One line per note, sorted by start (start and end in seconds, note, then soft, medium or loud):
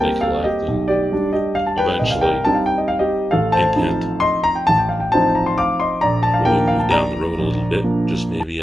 0.00 0.64 G3 soft
0.00 0.64 A#3 soft
0.00 0.65 C4 soft
0.00 0.21 A#4 medium
0.00 0.22 G5 medium
0.21 0.44 A4 medium
0.21 0.44 F5 medium
0.44 0.86 G4 medium
0.44 0.89 D#5 medium
0.68 1.10 B1 soft
0.88 1.31 G4 medium
0.88 1.33 D5 medium
1.12 1.97 G3 soft
1.12 1.97 D4 soft
1.33 1.55 G4 medium
1.33 1.56 D#5 medium
1.55 1.67 F5 medium
1.67 1.78 A5 medium
1.78 1.99 B4 medium
1.78 2.00 G5 medium
1.99 2.43 C2 medium
1.99 2.11 D#5 medium
2.11 2.22 F5 medium
2.21 2.43 A#4 medium
2.21 2.44 G5 medium
2.45 3.29 G3 soft
2.45 3.29 C4 soft
2.45 3.29 D#4 soft
2.45 2.56 A5 medium
2.54 2.66 F5 medium
2.66 2.77 G5 medium
2.78 2.89 D#5 medium
2.88 2.99 F5 medium
2.99 3.30 G4 medium
2.99 3.32 D#5 medium
3.31 3.75 A1 soft
3.31 3.52 A4 medium
3.31 3.53 F5 medium
3.52 4.18 C5 medium
3.52 4.21 A5 medium
3.76 4.64 F3 soft
3.76 4.64 C4 soft
3.76 4.64 D#4 soft
4.20 4.43 D#5 medium
4.20 4.44 C6 medium
4.44 4.56 A#5 medium
4.55 4.67 G5 medium
4.67 5.12 A1 medium
4.67 4.78 A5 loud
4.78 4.89 G5 medium
4.89 5.01 F5 medium
5.00 5.12 G5 medium
5.12 5.99 F3 soft
5.12 5.99 C4 soft
5.12 6.00 D#4 soft
5.12 5.35 C5 medium
5.12 5.35 A5 medium
5.35 5.47 A#5 medium
5.46 5.58 C6 medium
5.58 5.79 F5 medium
5.58 5.80 D6 medium
5.80 6.01 D#5 medium
5.80 6.02 C6 medium
6.01 6.45 A#1 medium
6.01 6.22 D5 medium
6.01 6.23 A#5 medium
6.23 6.34 A5 medium
6.34 6.46 F5 medium
6.45 7.35 F3 soft
6.45 7.35 A#3 soft
6.45 7.35 D4 soft
6.45 6.68 A#4 medium
6.45 6.69 G5 medium
6.68 6.80 F5 medium
6.79 6.92 A5 medium
6.91 8.37 D5 medium
6.91 8.41 A#5 medium
7.38 7.82 A#1 soft
7.84 8.43 F3 soft
7.84 8.43 A#3 soft
7.84 8.43 D4 soft